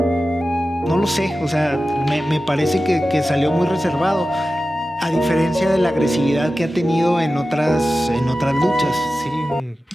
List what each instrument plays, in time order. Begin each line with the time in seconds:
Already playing: grand piano G#4 A#4 D5
0.00 grand piano F2, flute F5
0.41 flute G#5
0.82 grand piano D3 D4 F4 A#4
0.86 flute A#5
1.30 flute F5
1.71 grand piano D4 F4 G#4, flute G#5
2.18 flute A#5
2.60 grand piano F#2 D#4 F#4 A#4, flute F#5
3.02 grand piano C#5
3.24 grand piano F5
3.44 grand piano D#3 A#4 D#5 F#5, flute A#5
3.87 grand piano F5
4.09 grand piano D#5
4.29 grand piano F5
5.13 grand piano D#2 F#4 A#4 D#5
5.55 grand piano C#5
5.77 grand piano A#4
5.97 grand piano A#2 D#4 F#4 B4
6.81 grand piano D#4 F#4 A#4
6.85 flute G#5
7.27 flute F#5
7.67 grand piano D#2 F4 G#4 B4, flute G#5
8.15 flute B5
8.62 grand piano D#3 B4 D#5 F#5
9.50 grand piano G#4 B4 F5, flute A#5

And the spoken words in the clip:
no lo sé, o sea, me, parece que, salió muy reservado. A diferencia de la agresividad que ha tenido en otras, en otras luchas. Sí,